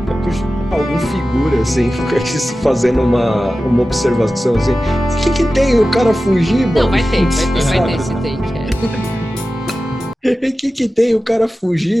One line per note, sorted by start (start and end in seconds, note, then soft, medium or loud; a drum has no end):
0.07 0.67 E1 medium
0.07 0.33 C3 medium
0.07 0.33 F3 medium
0.07 0.74 G3 medium
0.07 0.33 A3 medium
0.39 0.65 C3 medium
0.39 0.65 F3 soft
0.39 0.65 A3 medium
0.71 1.01 B1 medium
0.71 0.97 C3 medium
0.71 0.97 F3 medium
0.71 0.97 A3 medium
0.71 1.06 D4 medium
1.02 1.95 C2 medium
1.02 1.28 C3 medium
1.02 1.29 E3 medium
1.02 1.29 B3 medium
1.02 1.70 C4 medium
1.35 1.61 C3 medium
1.35 1.61 E3 medium
1.35 1.61 B3 medium
1.66 1.93 C3 medium
1.66 1.93 E3 medium
1.66 1.93 B3 medium
1.66 2.50 B3 medium
1.98 2.59 B1 medium
1.98 2.24 C3 medium
1.98 2.25 E3 medium
1.98 2.25 B3 medium
2.29 2.56 C3 medium
2.29 2.56 E3 soft
2.29 2.57 B3 medium
2.48 2.65 A3 medium
2.62 2.93 B1 medium
2.62 2.89 C3 medium
2.62 2.89 E3 medium
2.62 2.94 G3 medium
2.62 2.89 B3 medium
2.94 3.87 C2 medium
2.94 3.20 C3 medium
2.94 3.21 E3 medium
2.94 3.46 G3 medium
2.94 3.21 B3 medium
3.26 3.53 C3 medium
3.26 3.53 E3 medium
3.26 3.53 B3 medium
3.45 3.61 A3 medium
3.58 3.84 C3 medium
3.58 3.85 E3 medium
3.58 3.91 G3 medium
3.58 3.85 B3 medium
3.90 4.50 B1 medium
3.90 4.16 C3 medium
3.90 4.16 E3 medium
3.90 4.52 G3 medium
3.90 4.16 B3 medium
4.21 4.48 C3 medium
4.21 4.48 E3 medium
4.21 4.48 B3 medium
4.54 4.84 G1 medium
4.54 4.80 C3 medium
4.54 4.80 E3 medium
4.54 4.80 B3 medium
4.54 5.53 D4 medium
4.86 5.78 F1 medium
4.86 5.12 C3 medium
4.86 5.12 F3 medium
4.86 5.12 A3 medium
5.17 5.44 C3 medium
5.17 5.44 F3 medium
5.17 5.44 A3 medium
5.49 5.76 C3 medium
5.49 5.76 F3 medium
5.49 5.76 A3 medium
5.49 6.34 C4 medium
5.81 6.42 E1 medium
5.81 6.07 C3 medium
5.81 6.08 F3 medium
5.81 6.08 A3 medium
6.14 6.40 C3 medium
6.14 6.40 F3 soft
6.14 6.40 A3 medium
6.32 6.81 B3 medium
6.46 6.76 G1 medium
6.46 6.72 C3 medium
6.46 6.72 F3 medium
6.46 6.72 A3 medium
6.77 7.70 F1 medium
6.77 7.03 C3 medium
6.77 7.03 F3 medium
6.77 7.04 A3 medium
6.77 8.40 C4 medium
7.09 7.35 C3 medium
7.09 7.36 F3 medium
7.09 7.36 A3 medium
7.41 7.68 C3 medium
7.41 7.68 F3 medium
7.41 7.68 A3 medium
7.74 8.35 E1 medium
7.74 8.00 C3 medium
7.74 8.01 F3 medium
7.74 8.01 A3 medium
8.06 8.32 C3 medium
8.06 8.33 F3 medium
8.06 8.33 A3 medium
8.38 8.69 G1 medium
8.38 8.65 C3 medium
8.38 8.65 F3 medium
8.38 8.65 A3 medium
8.42 8.56 A3 medium
8.71 10.13 A1 medium
8.71 8.97 C3 medium
8.71 8.98 E3 medium
8.71 8.98 A3 medium
8.71 9.40 A3 medium
8.71 kick medium
8.71 crash medium
9.03 9.29 C3 medium
9.03 9.29 E3 medium
9.03 9.29 A3 medium
9.03 closed hi-hat soft
9.34 9.61 C3 medium
9.34 9.61 E3 medium
9.34 9.61 A3 medium
9.34 10.13 C4 medium
9.34 closed hi-hat medium
9.67 9.93 C3 medium
9.67 9.93 E3 medium
9.67 9.94 A3 medium
9.67 cross-stick medium
9.67 closed hi-hat medium
10.00 10.13 C3 medium
10.00 10.13 E3 medium
10.00 10.13 A3 medium
10.00 closed hi-hat soft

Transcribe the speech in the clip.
algum figura, assim, fazendo uma, uma observação, assim. O que, que tem o cara fugir, mano? Não, vai ter, vai ter, vai ter esse take, é. O que, que tem o cara fugir?